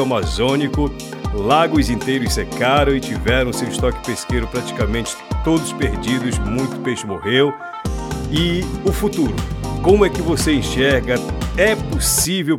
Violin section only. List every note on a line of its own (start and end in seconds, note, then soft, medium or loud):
0.00 6.80 C4 medium
0.00 3.50 G4 medium
0.00 3.50 A#4 medium
0.00 3.50 D#5 medium
3.54 6.81 F4 medium
3.54 5.80 A4 medium
3.54 5.80 D#5 medium
5.82 6.83 G4 medium
5.82 6.83 D5 medium
7.86 11.63 C4 medium
7.86 11.63 G4 medium
7.86 9.87 A#4 medium
7.86 12.25 D#5 medium
9.88 12.25 A4 medium
11.67 12.25 C4 medium
11.67 12.25 F4 medium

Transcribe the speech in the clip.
amazônico, lagos inteiros secaram e tiveram seu estoque pesqueiro praticamente todos perdidos, muito peixe morreu. E o futuro? Como é que você enxerga é possível